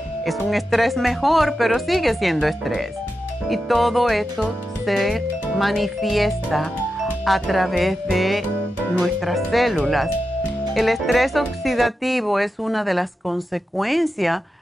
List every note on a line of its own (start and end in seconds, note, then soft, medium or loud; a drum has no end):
0.00 0.57 E5 medium
0.06 0.25 D2 medium
0.26 0.38 A#3 soft
0.26 0.38 D4 soft
0.26 0.38 E4 soft
0.26 0.39 A4 medium
0.26 muted upright bass stroke soft
0.39 0.72 G2 medium
0.39 hi-hat pedal soft
0.39 ride soft
0.72 1.05 F2 medium
0.72 0.96 C5 medium
0.72 ride medium
0.97 1.27 F5 medium
1.06 1.19 E2 medium
1.06 hi-hat pedal soft
1.06 ride medium
1.17 1.28 C2 soft
1.29 1.39 A1 medium
1.29 1.42 E5 medium
1.40 1.72 A2 medium
1.40 1.63 D5 medium
1.40 ride soft
1.60 1.72 G#3 medium
1.60 1.72 B3 medium
1.60 1.72 D#4 medium
1.60 1.72 F4 medium
1.60 1.75 C5 medium
1.73 2.06 F2 medium
1.73 ride medium
1.77 1.85 D#5 medium
1.94 2.58 F5 medium
1.94 kick medium
1.94 ride medium
2.07 2.39 D#2 medium
2.07 hi-hat pedal soft
2.28 ride soft
2.40 2.73 C#2 medium
2.40 ride soft
2.61 2.73 A3 medium
2.61 2.73 B3 soft
2.61 2.73 D4 soft
2.61 2.73 E4 medium
2.74 3.06 C2 medium
2.74 2.94 D5 medium
2.74 ride soft
2.96 3.27 G5 medium
3.07 3.40 B1 medium
3.07 hi-hat pedal soft
3.07 ride soft
3.28 3.41 E5 medium
3.28 ride soft
3.41 3.73 D2 medium
3.41 3.91 A3 soft
3.41 3.91 B3 soft
3.41 3.91 D4 soft
3.41 3.92 E4 soft
3.41 3.77 D5 medium
3.74 4.07 E2 medium
3.74 4.39 C5 medium
3.74 ride soft
4.08 4.41 F2 medium
4.08 hi-hat pedal soft
4.08 ride medium
4.29 snare soft
4.29 ride soft
4.41 4.74 G2 medium
4.41 4.75 A3 soft
4.41 4.75 B3 soft
4.41 4.76 D4 soft
4.41 4.76 E4 soft
4.41 hi-hat pedal soft
4.41 ride medium
4.62 ride soft
4.75 5.08 A2 medium
4.75 4.96 B4 medium
4.75 ride medium
4.96 5.32 C5 medium
4.96 snare medium
4.96 ride medium
5.08 5.41 E2 medium
5.08 hi-hat pedal medium
5.30 5.62 E5 medium
5.30 ride soft
5.42 5.75 D2 medium
5.42 5.76 G3 soft
5.42 5.76 B3 soft
5.42 5.76 C4 soft
5.42 5.76 E4 soft
5.42 5.76 A4 medium
5.42 ride medium
5.63 5.77 D5 medium
5.63 ride soft
5.76 5.95 C2 medium
5.76 5.98 C5 medium
5.76 ride medium
5.96 6.60 E5 medium
5.96 muted upright bass stroke soft
6.10 6.42 A#1 medium
6.10 hi-hat pedal medium
6.10 ride medium
6.31 ride soft
6.43 6.75 G1 medium
6.43 6.76 G3 medium
6.43 6.77 C4 medium
6.43 6.76 D4 soft
6.43 6.77 E4 soft
6.43 6.77 A#4 medium
6.43 hi-hat pedal medium
6.43 ride medium
6.64 6.78 G5 medium
6.64 ride soft
6.76 7.08 C2 medium
6.76 6.98 A5 loud
6.76 ride medium
6.99 7.33 E5 loud
7.09 7.41 C2 medium
7.09 hi-hat pedal soft
7.09 ride medium
7.31 7.45 F5 medium
7.31 ride soft
7.42 7.75 D2 medium
7.42 7.77 G3 soft
7.42 7.77 C4 medium
7.42 7.77 E4 medium
7.42 7.78 F4 soft
7.42 7.78 A4 medium
7.42 7.66 E5 medium
7.42 ride medium
7.66 8.62 D5 medium
7.75 7.95 E2 medium
7.75 ride medium
7.96 muted upright bass stroke soft
8.09 8.42 G2 medium
8.09 8.29 G#3 medium
8.09 8.29 B3 medium
8.09 8.29 D4 medium
8.09 8.29 E4 soft
8.09 8.29 B4 medium
8.09 hi-hat pedal medium
8.09 ride medium
8.31 snare soft
8.43 8.76 G#2 medium
8.43 8.63 G#3 medium
8.43 8.63 B3 soft
8.43 8.63 D4 medium
8.43 8.63 E4 soft
8.43 8.63 B4 medium
8.43 ride medium
8.77 9.10 A2 medium
8.77 8.96 G3 medium
8.77 8.96 C4 medium
8.77 8.97 D4 medium
8.77 8.96 E4 medium
8.77 8.97 B4 medium
8.77 9.00 B4 medium
8.77 ride medium
8.98 9.34 C5 medium
8.98 snare medium
8.98 ride medium
9.10 9.43 G2 medium
9.10 hi-hat pedal medium
9.32 9.76 G3 medium
9.32 9.76 C4 medium
9.32 9.76 D4 medium
9.32 9.76 E4 medium
9.32 9.76 B4 medium
9.32 9.65 E5 medium
9.43 9.57 E2 medium
9.43 ride medium
9.55 9.66 C2 medium
9.65 9.77 A1 medium
9.65 9.79 D5 medium
9.65 snare soft
9.78 10.10 A1 medium
9.78 9.99 C#5 medium
9.78 ride medium
9.98 10.69 E5 medium
9.98 kick medium
10.10 10.43 B1 medium
10.10 hi-hat pedal medium
10.10 ride medium
10.44 10.77 C#2 medium
10.44 ride medium
10.65 10.98 G5 medium
10.65 snare soft
10.78 11.10 D2 medium
10.78 snare soft
10.78 ride medium
10.99 11.11 F3 medium
10.99 11.11 C4 medium
10.99 11.11 D4 medium
10.99 11.11 E4 medium
10.99 11.11 A4 medium
10.99 kick soft
11.03 11.08 E5 medium
11.11 11.44 C2 medium
11.11 11.48 F5 medium
11.11 hi-hat pedal medium
11.11 ride medium
11.33 11.45 F3 soft
11.33 11.44 C4 soft
11.33 11.45 D4 soft
11.33 11.45 E4 medium
11.33 11.45 A4 medium
11.46 11.65 F2 medium
11.46 11.70 E5 medium
11.46 ride medium
11.66 muted upright bass stroke soft
11.66 snare soft
11.71 11.81 D5 medium
11.78 11.87 G2 medium
11.78 11.87 G3 medium
11.78 11.87 B3 medium
11.78 11.87 D4 medium
11.78 11.87 F4 medium
11.78 11.87 A4 medium
11.78 ride medium
11.83 11.87 E5 medium